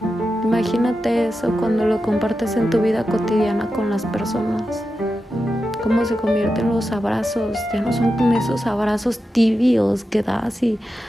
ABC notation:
X:1
M:4/4
L:1/8
Q:1/4=188
K:Cmix
V:1 name="Grand piano"
[F,F] [A,A]2 [F,F] [A,A] [Ff]2 [Dd]- | [Dd] [F,F] [=B,=B] [Ff]2 [Dd]2 [G,G] | [E,E] [G,G]2 [F,F] [A,A] [Ff]2 [Cc]- | [Cc] [F,F] [A,A] [Ff]2 [Dd]2 [G,G] |
z2 G A (3B c B A d | _e z4 d e f | e f g a b4 |]
V:2 name="Grand piano" clef=bass
z8 | z8 | z8 | z8 |
z [C,E,B,] z6 | [F,,_E,A,]3 z4 z | z [C,E,B,]3 [C,E,B,] z3 |]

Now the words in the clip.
Imagínate eso cuando lo compartes en tu vida cotidiana con las personas cómo se convierten los abrazos, ya no son esos abrazos tibios que das y